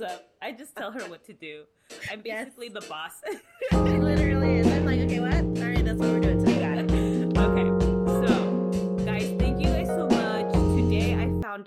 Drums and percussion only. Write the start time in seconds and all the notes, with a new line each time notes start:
0.08 closed hi-hat
0.99 closed hi-hat
1.90 closed hi-hat
2.81 closed hi-hat
3.71 kick, closed hi-hat, muted conga, low conga
3.97 muted conga
4.17 kick, closed hi-hat
4.63 snare, closed hi-hat
4.88 muted conga, high conga
5.09 closed hi-hat, low conga
5.32 kick, closed hi-hat
5.53 closed hi-hat, muted conga
5.76 kick, muted conga
6.01 closed hi-hat, high conga
6.22 kick, closed hi-hat
6.46 snare, closed hi-hat, muted conga, high conga
6.89 kick, closed hi-hat, low conga
7.13 closed hi-hat, high conga
7.35 kick, closed hi-hat, low conga
7.80 kick, closed hi-hat
8.08 closed hi-hat
8.27 snare, closed hi-hat
8.52 muted conga, high conga
8.72 closed hi-hat, low conga
8.98 closed hi-hat
9.20 closed hi-hat
9.40 kick, muted conga
9.64 kick, closed hi-hat, high conga
10.10 snare, closed hi-hat, high conga
10.53 kick, open hi-hat, low conga
10.78 high conga
10.99 closed hi-hat, muted conga, low conga